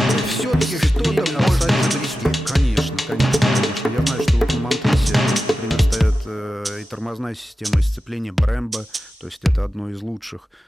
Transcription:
0.09 high bongo, shaker
0.18 closed hi-hat
0.31 closed hi-hat
0.39 high bongo
0.53 high conga
0.61 closed hi-hat, high bongo, shaker
0.83 kick, closed hi-hat
0.96 high bongo
1.04 closed hi-hat, high conga
1.17 high bongo
1.26 closed hi-hat
1.39 snare
1.47 kick, closed hi-hat, high bongo, low conga
1.61 high conga, shaker
1.69 snare, closed hi-hat, high bongo
1.82 shaker
1.91 closed hi-hat, shaker
2.03 closed hi-hat, high bongo
2.25 high bongo, high conga
2.34 closed hi-hat
2.47 shaker
2.55 kick, closed hi-hat, high bongo
2.77 closed hi-hat, high bongo, high conga
2.99 closed hi-hat
3.12 high bongo
3.19 snare, closed hi-hat, low conga
3.33 high bongo, high conga, shaker
3.42 snare, closed hi-hat
3.55 shaker
3.63 closed hi-hat, high bongo
3.77 closed hi-hat
3.85 high bongo
3.98 high conga
4.07 closed hi-hat, shaker
4.19 high bongo
4.28 kick, closed hi-hat
4.41 high bongo
4.49 closed hi-hat, high conga
4.71 closed hi-hat, high bongo
4.84 snare
4.93 kick, closed hi-hat, high bongo, low conga
5.06 high conga, shaker
5.14 snare, closed hi-hat
5.28 high bongo, shaker
5.36 closed hi-hat, shaker
5.49 closed hi-hat, high bongo
5.70 closed hi-hat, high conga
5.79 kick, closed hi-hat, high bongo
5.92 shaker
6.01 kick
6.66 shaker
7.65 shaker
7.73 kick
8.38 kick
8.73 shaker
8.94 shaker
9.46 kick

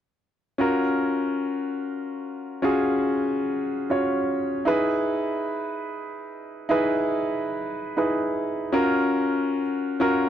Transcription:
0.58 C#4 F4 F#4 A#4
2.62 C#4 F4 F#4 G#4
3.90 C#4 F4 F#4 C#5
4.65 D#4 E4 G#4 B4
6.69 D#4 E4 G#4 B4
7.97 D#4 E4 G#4 B4
8.72 C#4 F4 F#4 A#4
10.00 C#4 F4 F#4 A#4

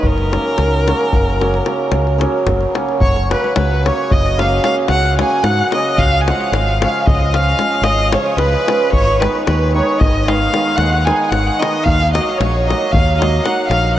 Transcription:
0.03 F#1 A#4, davul low
0.18 davul high
0.31 C#3 F#3 A#3 C#4, davul high
0.58 C#2, davul high
0.88 C#3 F#3 A#3 C#4, davul high
1.01 davul high
1.13 F#1, davul low
1.40 C#3 F#3 A#3 C#4, davul high
1.54 davul high
1.65 C#3 F#3 A#3 C#4, davul high
1.92 C#2, davul high
2.07 davul high
2.18 C#3 F#3 A#3 C#4, davul high
2.46 F#1, davul high, davul low
2.61 davul high
2.74 C#3 F#3 A#3 C#4, davul high
2.89 davul high
3.00 F#1 C#5, davul low
3.16 davul high
3.29 C#3 F#3 A#3 C#4 B4, davul high
3.44 davul high
3.55 C#2 B4, davul high
3.85 C#3 F#3 A#3 C#4 C#5, davul high
4.10 F#1 D#5, davul low
4.26 davul high
4.38 C#3 F#3 A#3 C#4 F5, davul high
4.63 C#3 F#3 A#3 C#4 F5, davul high
4.88 C#2 F#5, davul high
5.03 davul high
5.17 C#3 F#3 A#3 C#4 G#5, davul high
5.30 davul high
5.43 G#2 F#5, davul high
5.59 davul high
5.72 C#3 F#3 A#3 C#4 D#5, davul high
5.96 C#2 F5, davul low
6.21 G#5
6.28 C#3 F3 G#3 C#4 F#5, davul high
6.40 davul high
6.51 G#1 F5, davul high
6.80 C#3 F5, davul high
6.84 F3 G#3 C#4
7.06 C#2 D#5, davul low
7.21 davul high
7.34 C#3 F3 G#3 C#4 F5, davul high
7.59 C#3 F3 G#3 C#4, davul high
7.82 G#1 D#5, davul high
7.99 davul high
8.11 C#3 F3 G#3 C#4 C#5, davul high
8.26 davul high
8.37 C#2 B4, davul high
8.53 davul high
8.67 C#3 F3 G#3 C#4, davul high
8.90 G#1 C#5, davul low
9.08 davul high
9.19 D#3 G#3 B3 D#4 B4, davul high
9.35 davul high
9.44 D#2 B4, davul high
9.74 D#3 G#3 B3 D#4 C#5
9.98 G#1 D#5, davul low
10.15 davul high
10.27 D#3 G#3 B3 D#4 F5, davul high
10.52 D#3 G#3 B3 D#4, davul high
10.76 D#2 F#5, davul high
10.93 davul high
11.05 D#3 G#3 B3 G#5, davul high
11.09 D#4
11.28 G#1 F#5
11.32 davul high
11.47 davul high
11.59 D#3 G#3 B3 D#4 D#5, davul high
11.84 D#2 F5, davul low
12.02 davul high
12.13 F#3 A#3 D#4 F#4 D#5, davul high
12.29 davul high
12.37 A#1 C#5, davul high
12.66 F#3 A#3 D#4 F#4 D#5
12.70 davul high
12.82 davul high
12.90 D#2 F5
12.95 davul low
13.15 F#3 D#5 F5
13.19 A#3 D#4 F#4, davul high
13.43 F#3 A#3 D#4 F#4 F#5, davul high
13.66 A#1 F5
13.71 davul high

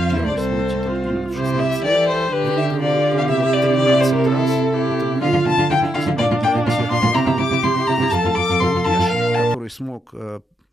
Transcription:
Already playing: F2 F4 C5 F5
0.12 E2 E4 E5
0.24 D2 D4 D5
0.37 C2 C4 A4 C5
0.87 F4
1.34 C3 E4 G4 C5
1.60 E5
1.84 E3 G4 A4 D5
2.08 C5
2.32 D3 G4 B4
2.57 E5
2.79 F4 G4 D5
3.17 F5
3.29 C3 E4 E5
3.42 E5
3.53 D5
3.76 D5
4.01 C5
4.13 A#4
4.25 E4 A4
4.73 E4 G4
5.21 D3 F4 F5
5.33 D3 F4
5.45 D3 F4 A5
5.58 D3 F4
5.70 D3 E4 F4 G5
5.81 D3 F4
5.94 D3 F4 F5
6.07 D3 F4
6.18 A#2 D4 F4 D5
6.31 A#2 F4
6.43 A#2 F4 G5
6.55 A#2 F4
6.67 A#2 F4 F5
6.78 A#2 F4
6.91 A#2 F4 C6
7.02 A#2 F4
7.13 C3 E4 G4 A#5
7.26 C3 E4
7.38 C3 E4 D6
7.51 C3 E4
7.63 C3 E4 C6
7.75 C3 E4
7.87 C3 E4 A#5
7.99 C3 E4
8.11 F2 F4 A4 A5
8.24 F2 F4
8.35 F2 F4 D6
8.49 F2 F4
8.60 F2 F4 C6
8.74 F2 F4
8.85 F2 F4 A5
8.99 F2 F4
9.09 A#2 D4 A#4 F5
9.34 A5

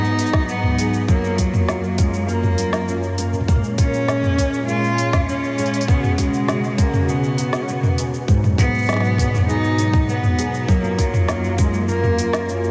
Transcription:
Already playing: G#2 F#3 B3 D#4 G#4
0.04 shaker
0.19 D#4, open hi-hat, shaker
0.26 shaker
0.33 kick, snare
0.49 B3, shaker
0.63 mid tom
0.79 G#4, open hi-hat, shaker
0.94 shaker
1.08 F#2 F#3 A#3 F4, kick, shaker
1.24 shaker
1.38 F#3 F4, kick, open hi-hat, shaker
1.54 mid tom, shaker
1.68 A#4, snare, shaker
1.84 shaker
1.98 G#3 C#4, kick, open hi-hat, shaker
2.14 shaker
2.28 A#3 A#4, shaker
2.43 mid tom, shaker
2.58 F4, open hi-hat, shaker
2.73 snare, shaker
2.88 C#4, shaker
3.03 shaker
3.18 A#4, open hi-hat, shaker
3.33 mid tom, shaker
3.41 mid tom
3.48 A#2 G#3 A#3 C#4, kick, mid tom, shaker
3.56 mid tom
3.64 shaker
3.78 C#4 F4, kick, open hi-hat, shaker
3.94 shaker
4.08 G#4, snare, shaker
4.23 mid tom, shaker
4.38 C#4, kick, open hi-hat, shaker
4.54 shaker
4.68 F4 G#4, shaker
4.84 shaker
4.98 F4, open hi-hat, shaker
5.13 kick, snare, mid tom, shaker
5.28 C#4, shaker
5.44 shaker
5.58 G#4, open hi-hat, shaker
5.66 open hi-hat
5.74 open hi-hat, shaker
5.81 open hi-hat
5.88 B2 C#3 B3 F#4, kick, shaker
6.04 mid tom, shaker
6.18 G#3 F#4, kick, open hi-hat, shaker
6.34 shaker
6.48 G#4, snare, shaker
6.64 shaker
6.78 A#3, kick, open hi-hat, shaker
6.94 mid tom, shaker
7.08 B3 G#4, shaker
7.24 shaker
7.38 F#4, open hi-hat, shaker
7.53 snare, shaker
7.62 C#4
7.68 B3, shaker
7.80 A#3, mid tom, shaker
7.89 B3
7.98 G#4, open hi-hat, shaker
8.14 shaker
8.28 G#2 F#3, kick, shaker
8.44 mid tom, shaker
8.58 B3 D#4, kick, open hi-hat, shaker
8.75 shaker
8.79 shaker
8.82 shaker
8.86 G#4, snare, shaker
8.89 snare, shaker
8.96 snare
9.00 snare
9.05 shaker
9.18 B3, kick, open hi-hat, shaker
9.34 mid tom, shaker
9.48 D#4 G#4, shaker
9.64 shaker
9.78 D#4, open hi-hat, shaker
9.93 kick, shaker
10.08 B3, shaker
10.23 mid tom, shaker
10.39 G#4, open hi-hat, shaker
10.54 shaker
10.68 F#2 F#3 A#3 F4, kick, shaker
10.84 shaker
10.98 F#3 F4, kick, open hi-hat, shaker
11.14 mid tom, shaker
11.28 A#4, snare, shaker
11.44 shaker
11.58 G#3 C#4, kick, open hi-hat, shaker
11.74 shaker
11.88 A#3 A#4, shaker
12.04 mid tom, shaker
12.19 F4, open hi-hat, shaker
12.33 snare, shaker
12.49 C#4, shaker
12.64 shaker

